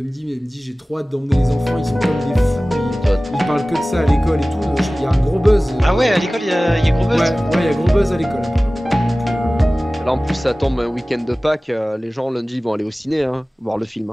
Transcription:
1.31 double bass A#1, analog synth pad G#3 A#3 D4, vibraphone A#3 G#4 B4 D5 F#5, kick, shaker
1.50 shaker
1.66 upright piano B4, closed hi-hat, shaker
1.86 double bass G#1, shaker
1.95 upright piano B4
2.01 upright piano A#4, finger snap, snare, shaker
2.20 shaker
2.30 upright piano D5
2.35 double bass F#1, upright piano B4, kick, closed hi-hat, shaker
2.71 upright piano A#4, shaker
2.92 shaker
3.04 upright piano D5, kick, closed hi-hat, shaker
3.24 shaker
3.33 upright piano G#5
3.39 upright piano F#5, finger snap, snare, shaker
3.58 shaker
3.73 vibraphone A#3 G#4 B4 D5 F5, upright piano A#5, closed hi-hat, shaker
3.93 double bass D2
4.05 double bass D#2, analog synth pad D#3 C#4 D#4 F#4 G#4, vibraphone D#4 A#4 C#5 F5 F#5, kick, shaker
4.09 upright piano G#5
4.14 vibraphone G#5
4.26 shaker
4.43 closed hi-hat, shaker
4.62 double bass C#2, shaker
4.76 finger snap, snare, shaker
4.96 shaker
5.11 double bass A#1, kick, closed hi-hat, shaker
5.45 kick, shaker
5.68 shaker
5.80 clean electric guitar F4 C#5, kick, closed hi-hat, shaker
6.00 clean electric guitar C#4 A#4, shaker
6.15 clean electric guitar G#4, finger snap, snare, shaker
6.33 shaker
6.48 clean electric guitar A#3 F#4, vibraphone D#4 A#4 C#5 F5 F#5 G#5, closed hi-hat, shaker
6.68 double bass A1, clean electric guitar F#3 D#4
6.83 double bass A#1, analog synth pad G#3 A#3, vibraphone A#3 A#4 C#5 F5 G#5, kick, shaker
7.02 shaker
7.18 upright piano D#5, closed hi-hat, shaker
7.37 double bass G#1, shaker
7.47 upright piano D#5
7.51 upright piano C#5, finger snap, snare, shaker
7.72 shaker
7.87 double bass F1, upright piano D#5, kick, closed hi-hat, shaker
8.22 upright piano F5, shaker
8.43 shaker
8.55 kick, closed hi-hat, shaker
8.76 shaker
8.85 vibraphone A#3 A#4, upright piano G5
8.89 double bass A#1, analog synth pad D4, vibraphone D5 F5 G#5, upright piano G#5, finger snap, snare, shaker
9.08 shaker
9.24 vibraphone A#3 A#4 D5 G#5, upright piano F5, closed hi-hat, shaker
9.44 double bass D2
9.58 double bass D#2, analog synth pad D#3 C#4 D#4 F#4 G#4, vibraphone D#4 A#4 C#5 F#5, upright piano D#5, kick, shaker
9.67 vibraphone G#5
9.78 shaker
9.94 closed hi-hat, shaker
10.14 double bass C#2
10.27 finger snap, snare, shaker
10.47 shaker
10.62 double bass A#1, kick, closed hi-hat, shaker
10.98 shaker
11.19 shaker
11.31 kick, closed hi-hat, shaker
11.52 shaker
12.00 vibraphone D#4 A#4 C#5 F5 F#5 G#5

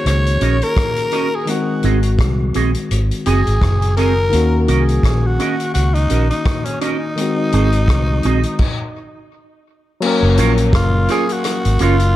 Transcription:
Already playing: tine electric piano D#3 A#3 C#4 D#4 F#4 G#4
0.06 fingered electric bass C#2, tenor saxophone C#5, cross-stick, closed hi-hat
0.26 closed hi-hat
0.41 fingered electric bass A#1, clean electric guitar C#4 F#4 A#4 D#5, closed hi-hat
0.61 tenor saxophone A#4, closed hi-hat
0.76 kick, cross-stick, closed hi-hat
0.96 closed hi-hat
1.12 clean electric guitar C#4 F#4 A#4 D#5, closed hi-hat
1.35 tenor saxophone G#4
1.46 tine electric piano D#3 G#3 C4, closed hi-hat
1.50 tenor saxophone F#4, tine electric piano F#4
1.83 fingered electric bass G#1, clean electric guitar C4 F#4 G#4 D#5, closed hi-hat
2.03 closed hi-hat
2.19 fingered electric bass C2, kick, cross-stick, closed hi-hat
2.54 fingered electric bass A#1, clean electric guitar C4 F#4 G#4 D#5, closed hi-hat
2.74 closed hi-hat
2.91 fingered electric bass G#1, closed hi-hat
3.11 closed hi-hat
3.26 fingered electric bass F#1, clean electric guitar C4 F#4 G#4 D#5, tenor saxophone G#4, closed hi-hat
3.47 fingered electric bass G#1, closed hi-hat
3.62 fingered electric bass F#1, kick, cross-stick, closed hi-hat
3.82 closed hi-hat
3.97 clean electric guitar C4 F#4 G#4 D#5, tenor saxophone A#4, closed hi-hat
4.29 fingered electric bass D#2, tine electric piano D#3 A#3, closed hi-hat
4.33 tine electric piano C#4 F#4
4.68 fingered electric bass C2, clean electric guitar C#4 F#4 A#4 D#5, closed hi-hat
4.79 tenor saxophone G#4
4.88 closed hi-hat
5.03 fingered electric bass A#1, kick, cross-stick, closed hi-hat
5.26 tenor saxophone F#4
5.39 clean electric guitar C#4 F#4 A#4 D#5, closed hi-hat
5.60 closed hi-hat
5.74 fingered electric bass C#2, tenor saxophone F#4, closed hi-hat
5.94 tenor saxophone D#4, closed hi-hat
6.10 fingered electric bass A#1, clean electric guitar C#4 F#4 A#4 D#5, closed hi-hat
6.30 tenor saxophone D#4, closed hi-hat
6.45 kick, cross-stick, closed hi-hat
6.65 tenor saxophone C#4, closed hi-hat
6.81 clean electric guitar C#4 F#4 A#4 D#5, tenor saxophone D#4, closed hi-hat
7.16 tine electric piano D#3 G#3 C4, closed hi-hat
7.21 tine electric piano F#4
7.52 fingered electric bass G#1, clean electric guitar C4 F#4 G#4 D#5, closed hi-hat
7.72 closed hi-hat
7.88 fingered electric bass C2, kick, cross-stick, closed hi-hat
8.23 fingered electric bass A#1, clean electric guitar C4 F#4 G#4 D#5, closed hi-hat
8.43 closed hi-hat
8.59 kick, crash
10.01 tine electric piano F#3 A#3, crash
10.05 tine electric piano C#4 A#4
10.23 fingered electric bass F#1
10.37 fingered electric bass A#1, clean electric guitar C#4 F4 A#4 C#5, closed hi-hat
10.57 closed hi-hat
10.73 fingered electric bass F#1, tenor saxophone F4, kick, cross-stick, closed hi-hat
11.08 clean electric guitar C#4 F4 A#4 C#5, tenor saxophone G#4, closed hi-hat
11.29 tenor saxophone F#4, closed hi-hat
11.44 cross-stick, closed hi-hat
11.65 fingered electric bass G#1, closed hi-hat
11.79 fingered electric bass F#1, clean electric guitar C#4 F4 A#4 C#5, closed hi-hat
11.83 tenor saxophone F4
12.00 closed hi-hat

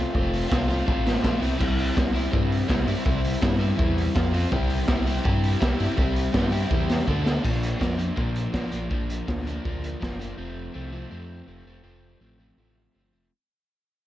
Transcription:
Already playing: overdriven electric guitar A3 C4 F4
0.13 analog synth bass F1, overdriven electric guitar A3 C4 F4, kick
0.33 open hi-hat
0.48 analog synth bass C2, overdriven electric guitar A3 C4 F4, kick, snare
0.68 overdriven electric guitar A3 C4 F4, open hi-hat
0.86 analog synth bass A1, overdriven electric guitar A3 C4 F4, kick
1.06 snare, open hi-hat
1.23 analog synth bass A#1, overdriven electric guitar A3 C4 F4, kick, snare
1.40 analog synth bass C2, overdriven electric guitar G3 C4 E4, open hi-hat
1.58 analog synth bass C2, overdriven electric guitar G3 C4 E4, kick, crash
1.79 open hi-hat
1.96 analog synth bass C2, overdriven electric guitar G3 C4 E4, kick, snare
2.13 overdriven electric guitar G3 C4 E4, open hi-hat
2.31 analog synth bass G2, overdriven electric guitar G3 C4 E4, kick
2.52 open hi-hat
2.68 analog synth bass C2, overdriven electric guitar G3 C4 E4, kick, snare
2.87 analog synth bass G2, overdriven electric guitar G3 C4 E4, open hi-hat
3.05 analog synth bass C2, overdriven electric guitar G3 C4 E4, kick
3.25 open hi-hat
3.41 analog synth bass G2, overdriven electric guitar G3 C4 E4, kick, snare
3.59 overdriven electric guitar G3 C4 E4, open hi-hat
3.76 analog synth bass E2, overdriven electric guitar G3 C4 E4, kick
3.98 open hi-hat
4.15 analog synth bass F2, overdriven electric guitar F3 C4 F4, kick, snare
4.33 overdriven electric guitar F3 C4 F4, open hi-hat
4.52 analog synth bass C2, overdriven electric guitar G3 C4 E4 G4, kick
4.70 open hi-hat
4.87 analog synth bass C2, overdriven electric guitar G3 C4 E4 G4, kick, snare
5.05 overdriven electric guitar G3 C4 E4 G4, open hi-hat
5.24 analog synth bass G2, overdriven electric guitar G3 C4 E4 G4, kick
5.44 open hi-hat
5.60 analog synth bass C2, overdriven electric guitar G3 C4 E4 G4, kick, snare
5.79 analog synth bass G2, overdriven electric guitar G3 C4 E4 G4, open hi-hat
5.97 analog synth bass C2, overdriven electric guitar G3 C4 E4 G4, kick
6.16 open hi-hat
6.32 analog synth bass G2, overdriven electric guitar G3 C4 E4 G4, kick, snare
6.51 overdriven electric guitar G3 C4 E4 G4, open hi-hat
6.69 analog synth bass E2, overdriven electric guitar G3 C4 E4 G4, kick
6.90 snare, open hi-hat
7.07 analog synth bass D2, overdriven electric guitar A3 D4 A4, kick
7.24 overdriven electric guitar A3 D4 A4, snare
7.42 analog synth bass A#1, overdriven electric guitar F3 A#3 D4, kick, crash
7.63 closed hi-hat
7.80 analog synth bass F2, overdriven electric guitar F3 A#3 D4, kick, snare
7.98 overdriven electric guitar F3 A#3 D4, closed hi-hat
8.16 analog synth bass A#2, overdriven electric guitar F3 A#3 D4, kick
8.36 closed hi-hat
8.53 analog synth bass A#1, overdriven electric guitar F3 A#3 D4, kick, snare
8.71 analog synth bass A#1, overdriven electric guitar F3 A#3 D4, closed hi-hat
8.90 analog synth bass A#1, overdriven electric guitar F3 A#3 D4, kick
9.10 closed hi-hat
9.27 analog synth bass D2, overdriven electric guitar F3 A#3 D4, kick, snare
9.46 overdriven electric guitar F3 A#3 D4, closed hi-hat
9.64 analog synth bass D2, overdriven electric guitar F3 A#3 D4, kick
9.84 closed hi-hat
10.00 analog synth bass F#1, overdriven electric guitar F3 A#3 D4, kick, snare
10.20 overdriven electric guitar F3 A#3 D4, closed hi-hat
10.37 analog synth bass F1, overdriven electric guitar F3 A3 C4
10.73 analog synth bass C2, overdriven electric guitar F3 A3 C4
10.92 overdriven electric guitar F3 A3 C4
11.10 analog synth bass F2, overdriven electric guitar F3 A3 C4
11.47 analog synth bass F1, overdriven electric guitar F3 A3 C4
11.66 analog synth bass F1, overdriven electric guitar F3 A3 C4
11.83 analog synth bass F1, overdriven electric guitar F3 A3 C4
12.21 analog synth bass A1, overdriven electric guitar F3 A3 C4
12.39 overdriven electric guitar F3 A3 C4
12.57 analog synth bass A1, overdriven electric guitar F3 A3 C4
12.94 analog synth bass G1, overdriven electric guitar F3 A3 C4
13.13 analog synth bass F1, overdriven electric guitar F3 A3 C4

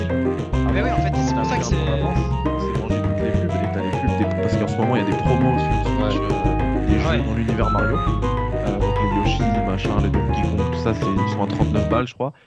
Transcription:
Already playing: fingered electric bass F2, flute C#5
0.09 grand piano C3 C4 C5, flute C5, high bongo, high conga, long guiro
0.24 grand piano D#3 D#4 F4, flute G4, high bongo, high conga
0.38 high bongo, high conga, short guiro
0.52 fingered electric bass C2, grand piano C3 C4 C5, high bongo, high conga, short guiro
0.68 high bongo, high conga, low conga, long guiro
0.83 grand piano D#3 D#4 F4, flute F5, high conga
0.97 fingered electric bass D2, high bongo, low bongo, high conga, short guiro
1.12 grand piano C3 C4 C5, flute G5, high bongo, high conga, short guiro
1.27 flute A5, high bongo, long guiro
1.42 grand piano F3 F4 A4, high bongo, high conga
1.57 high bongo, high conga, short guiro
1.71 fingered electric bass C#2, grand piano F3 F4 G#4, high bongo, short guiro
1.86 grand piano C#3 C#4 C#5, high bongo, long guiro
2.01 grand piano F3 F4 G#4, flute G#5, high conga
2.15 fingered electric bass C2, grand piano F3 F4 G#4, high bongo, low bongo, high conga, short guiro
2.31 flute A#5, high bongo, high conga, short guiro
2.45 grand piano D#3 D#4 D#5, flute C6, high bongo, high conga, long guiro
2.60 grand piano G3 G4 A#4, high bongo, high conga
2.75 high bongo, high conga, short guiro
2.89 fingered electric bass G2, grand piano D#3 D#4 D#5, high bongo, high conga, short guiro
3.04 flute D#5, high bongo, high conga, low conga, long guiro
3.19 grand piano G3 G4 A#4, high conga, low conga
3.34 fingered electric bass F#2, high bongo, low bongo, high conga, short guiro
3.49 grand piano E3 E4 E5, flute F5, high bongo, high conga, short guiro
3.64 flute F#5, high bongo, high conga, long guiro
3.78 grand piano A#3 A#4 C#5, flute A#5, high bongo, high conga
3.93 flute G#5, high bongo, high conga, short guiro
4.07 fingered electric bass F#2, grand piano A#3 A#4 C#5, high bongo, high conga, short guiro
4.22 grand piano E3 E4 E5, flute E5, high bongo, high conga, long guiro
4.38 grand piano A#3 A#4 C#5, high conga
4.52 fingered electric bass G#2, grand piano A#3 A#4 C#5, high bongo, low bongo, high conga, short guiro
4.67 flute F#5, high bongo, high conga, short guiro
4.82 grand piano C3 C4 C5, flute G5, high bongo, high conga, long guiro
4.97 grand piano D#3 D#4 G4, flute A#5, high bongo, high conga
5.12 flute G#5, high bongo, high conga, short guiro
5.25 fingered electric bass D#2, grand piano C3 C4 C5, high bongo, high conga, short guiro
5.41 flute G#5, high bongo, high conga, low conga, long guiro
5.56 grand piano D#3 D#4 G4, high conga
5.69 fingered electric bass G#1, high bongo, low bongo, high conga, short guiro
5.85 grand piano C3 C4 C5, flute A#5, high bongo, short guiro
6.00 flute C6, high bongo, high conga, long guiro
6.14 grand piano D#3 D#4 G4, flute C#6, high bongo, high conga
6.30 flute G#5, high bongo, high conga, short guiro
6.44 fingered electric bass G#1, grand piano D#3 D#4 F#4, high bongo, high conga, short guiro
6.59 grand piano C3 C4 C5, high bongo, low conga, long guiro
6.74 grand piano D#3 D#4 F#4
6.88 fingered electric bass C#2, grand piano D#3 D#4 F#4, high bongo, low bongo, low conga, short guiro
7.04 high bongo, low conga, short guiro
7.18 grand piano C#3 C#4 C#5, high bongo, high conga, long guiro
7.34 high bongo, high conga
7.48 grand piano F3 F4 G#4, high bongo, high conga, short guiro
7.61 fingered electric bass G#1, flute E6, high bongo, high conga, short guiro
7.77 grand piano C#3 C#4 C#5, flute F6, high bongo, high conga, low conga, long guiro
7.92 grand piano F3 F4 G#4, flute D#6, high conga
8.06 fingered electric bass G#1, flute C#6, high bongo, low bongo, high conga, short guiro
8.22 grand piano B2 B3 B4, flute C6, high bongo, short guiro
8.37 flute B5, high bongo, high conga, long guiro
8.51 grand piano D#3 D#4 F#4, flute D#5, high bongo, high conga
8.66 flute F#5, high bongo, high conga, short guiro
8.79 fingered electric bass G1, grand piano B2 B3 B4, flute A#5, high bongo, high conga, short guiro
8.96 flute B5, high bongo, high conga, long guiro
9.10 grand piano D3 D4 F4, flute A5, high conga
9.25 fingered electric bass F#1, flute G5, high bongo, low bongo, high conga, short guiro
9.39 grand piano A#2 A#3 A#4, flute F5, high bongo, high conga, short guiro
9.54 grand piano A#2 A#3 A#4, high bongo, high conga, long guiro
9.69 high bongo, high conga
9.84 grand piano C#3 C#4 F4, high bongo, high conga, short guiro
9.98 fingered electric bass C#2, high bongo, short guiro
10.13 grand piano A#2 A#3 A#4, flute A#5, high bongo, high conga, low conga, long guiro
10.28 grand piano C#3 C#4 F4, flute G#5, high conga, low conga
10.43 fingered electric bass E2, high bongo, low bongo, high conga, short guiro
10.57 grand piano B2 B3 B4, high bongo, high conga, short guiro
10.72 high bongo, high conga, long guiro
10.87 grand piano D3 D4 E4, high bongo, high conga
11.02 flute C#6, high bongo, high conga, short guiro
11.16 fingered electric bass G#2, grand piano B2 B3 B4, flute B5, high bongo, high conga, short guiro
11.32 high bongo, high conga, long guiro
11.46 grand piano D3 D4 E4, high conga
11.60 fingered electric bass D#2, high bongo, low bongo, high conga, short guiro
11.75 grand piano D#3 D#4 D#5, high bongo, high conga, short guiro
11.90 grand piano D#3 D#4 D#5, flute D#6, high bongo, high conga, long guiro

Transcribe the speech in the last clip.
film, avant ouais, en fait, comme c'est on pour est ça que arrivé un peu en c'est- avance, on s'est mangé toutes les pubs et t'as les pubs des parce qu'en ce moment il y a des promos sur Switch euh, des Ah jeux ouais. dans l'univers Mario. Euh, donc les Yoshi, machin, les Donkey Kong, tout ça, c'est ils sont à 39 balles, je crois.